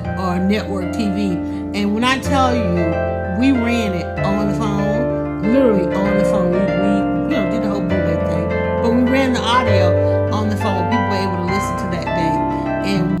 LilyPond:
\new Staff \with { instrumentName = "Harp" } { \time 3/4 \key f \lydian \tempo 4 = 97 << { <f'' g''>4 f''2 | <a' d''>8. <c'' e''>16 <e'' g''>4 <c'' f''>4 | <a' e''>4 <a' d''>4 <a' c''>8. <b' d''>16 | <g' c''>8. <bes' d''>16 <d'' f''>4 <c'' e''>4 |
<b' d''>4 <a' c''>4 <g' b'>8. <a' c''>16 | <b' d''>4. <f'' a''>8 <g'' b''>4 | <g'' c'''>4 <e'' a''>4 <e'' g''>4 | } \\ { \tuplet 3/2 { <f, g>8 g8 d'8 e'8 d'8 a8 g8 a8 c8 } | f,16 g'16 a16 g'16 e'16 g'16 a'16 g'16 e'16 g'16 g16 g'16 | d,16 f'16 a16 f'16 d'16 f'16 g'16 f'16 d'16 f'16 f16 f'16 | c,16 bes16 g16 bes16 d'16 bes16 c'16 bes16 d'16 bes16 g16 bes16 |
f,16 a16 g16 a16 c'16 a16 b16 a16 c'16 a16 g16 a16 | g,16 g'16 a16 g'16 b16 g'16 a'16 g'16 b16 g'16 g16 g'16 | c,16 e'16 bes16 e'16 d'16 e'16 f'16 e'16 d'16 e'16 e16 e'16 | } >> }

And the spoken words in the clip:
or network TV. And when I tell you, we ran it on the phone, literally on the phone. We we you know did the whole bootleg thing, but we ran the audio on the phone. People were able to listen to that day, and